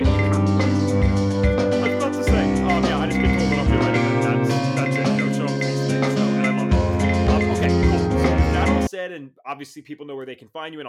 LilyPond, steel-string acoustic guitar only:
\new Staff \with { instrumentName = "Steel-string acoustic guitar" } { \time 4/4 \key f \minor \tempo 4 = 108 <g, g'>4 b4. d'8 <b d' g'>4 | <c g'>4 bes4. c'8 <bes c' g'>4 | <des f'>4 aes4. c'8 <aes c' f'>4 | f,8 <aes c' f'>8 aes4 ees8 c'4 <aes c' f'>8 | }